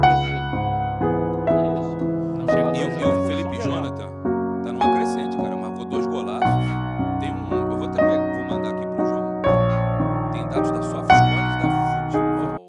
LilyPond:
<<
  \new Staff \with { instrumentName = "Grand piano" } { \time 12/8 \key b \major \tempo 4. = 38 fis''4. e''4 dis''8 cis''4. gis''4. | fis''4. dis''4. cis''4. fis''4. | }
  \new Staff \with { instrumentName = "Grand piano" } { \clef bass \time 12/8 \key b \major cis,8 gis,8 <e b gis'>8 <e b gis'>8 e8 <e b gis'>8 fis,8 cis8 <fis ais fis'>8 <fis ais fis'>8 fis8 <fis ais fis'>8 | b,,8 fis,8 <fis dis' fis'>8 <fis dis' fis'>8 fis8 <fis dis' fis'>8 ais,,8 dis8 <dis' g'>8 b,,8 dis8 <dis' gis'>8 | }
>>